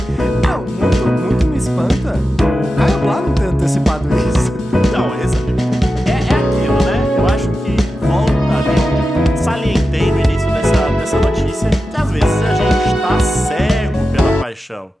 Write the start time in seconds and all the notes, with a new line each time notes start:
Already playing: C#3 G#3 D#4 E4 G4 G#4 B4
0.09 C#2
0.18 B1 B2 A3 D#4 B4, open hi-hat, high conga
0.33 A#1
0.43 B1, kick, closed hi-hat, muted conga, low conga
0.67 open hi-hat, muted conga, high conga
0.80 F#2 B2 A3 D#4 B4, high conga
0.92 muted fingered electric bass stroke, kick, snare, closed hi-hat
1.05 B2 A3 D#4 B4, high conga
1.16 open hi-hat, muted conga
1.30 B1
1.41 kick, closed hi-hat, low conga
1.55 B1
1.66 B2, open hi-hat
1.78 high conga
1.89 B1, kick, snare, closed hi-hat, muted conga
2.14 C2, open hi-hat, muted conga, high conga
2.38 C#2 C#3 G#3 E4 B4, kick, closed hi-hat, muted conga, low conga
2.62 open hi-hat, high conga
2.76 C#2 C#3 G#3 E4 B4, high conga
2.86 muted fingered electric bass stroke, kick, snare, closed hi-hat, muted conga
3.01 C#3 G#3 E4 B4, high conga
3.12 open hi-hat, muted conga
3.27 C#2
3.37 kick, closed hi-hat, muted conga, low conga
3.51 C#2
3.61 C#3, open hi-hat, muted conga
3.75 high conga
3.86 kick, snare, closed hi-hat
4.01 C#2
4.10 B1 B2 A3 D#4 B4, open hi-hat, high conga
4.25 A#1
4.35 B1, kick, closed hi-hat, low conga
4.59 open hi-hat, muted conga, high conga
4.73 F#2 B2 A3 D#4 B4, high conga
4.84 kick, snare, closed hi-hat
4.97 B2 A3 D#4 F#4, high conga
5.09 open hi-hat
5.23 B1
5.33 kick, snare, low conga
5.47 B1
5.58 B2, snare
5.72 snare, high conga
5.82 B1 A4 F#5, kick, snare
5.96 snare
6.06 A#1 F#4 D#5, snare, high conga, low conga
6.20 snare
6.30 B1 B2 A3 C#4 D#4 G#4 C#5, kick, crash, muted conga, low conga
6.54 open hi-hat, muted conga, high conga
6.68 G#1 B2 A3 C#4 D#4 G#4, high conga
6.80 kick, snare, closed hi-hat
6.94 F#1, high conga
7.05 open hi-hat
7.17 G#1 B2 A3 C#4 D#4 G#4
7.29 kick, closed hi-hat, muted conga, low conga
7.43 A1
7.54 open hi-hat, muted conga
7.67 B1, high conga
7.78 kick, snare, closed hi-hat
7.92 high conga
8.01 C#2 C#3 B3 D#4 E4 D#5, open hi-hat, muted conga, high conga, low conga
8.27 C#2, kick, closed hi-hat, muted conga, low conga
8.51 open hi-hat, muted conga, high conga
8.65 B1 C#3 B3 D#4 E4, high conga
8.75 kick, snare, closed hi-hat, muted conga
8.91 C#2, high conga
9.01 open hi-hat, muted conga
9.15 E2 C#3 B3 D#4 E4
9.26 kick, closed hi-hat, muted conga, low conga
9.41 E2
9.50 open hi-hat, muted conga
9.65 B1, high conga
9.75 C#2, kick, snare, closed hi-hat, muted conga
9.90 high conga
9.99 F#1 F#3 E4 G#4 A4 E5, open hi-hat, muted conga, high conga, low conga
10.24 kick, closed hi-hat, muted conga, low conga
10.49 open hi-hat, muted conga, high conga
10.62 A1 F#3 E4 G#4 B4, high conga
10.74 kick, snare, closed hi-hat
10.88 F#1, high conga
10.99 open hi-hat
11.11 E1 F#3 E4 G#4 A4
11.23 kick, closed hi-hat, muted conga, low conga
11.37 F#1
11.48 open hi-hat
11.62 G#1, high conga
11.72 kick, snare, closed hi-hat
11.87 high conga
11.97 G1, open hi-hat, muted conga, high conga, low conga
12.21 G#1 G#3 D#4 F#4 B4 F#5, kick, closed hi-hat, muted conga, low conga
12.46 open hi-hat, high conga
12.59 B1 G#3 D#4 F#4 B4, high conga
12.71 kick, snare, closed hi-hat
12.86 B1, high conga
12.95 open hi-hat, muted conga
13.09 G#1 G#3 D#4 F#4 B4
13.20 kick, closed hi-hat, muted conga, low conga
13.35 B1
13.45 F#5, open hi-hat
13.59 C#2, high conga
13.69 C#2 D#5, kick, snare, closed hi-hat, muted conga
13.83 high conga
13.94 F1 C#5, open hi-hat, muted conga, high conga
14.18 F#1 F#3 C#4 E4 G#4 E5, kick, crash, low conga
14.25 A4